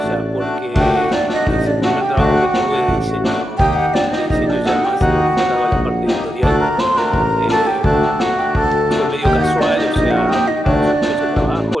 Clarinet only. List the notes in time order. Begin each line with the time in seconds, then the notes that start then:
0.76 G4
0.94 F#4
1.13 D4
1.18 D#4
1.26 D4
1.47 D#4
1.65 D4
1.83 F#4
2.01 G4
2.15 F#4
2.32 F#4
3.08 F#4
3.60 G4
3.96 D4
4.12 D#4
4.30 D#4
4.49 D4
4.83 G4
5.02 F#4
6.43 A4
6.61 A#4
6.78 C5
6.98 A#4
7.50 A4
7.67 G4
7.84 A4
8.20 F#4
8.56 A4
9.26 G4
9.43 F#4
9.61 D4
9.80 D#4
9.98 D#4
10.16 F#4
10.32 G4
10.49 D#4
10.69 D4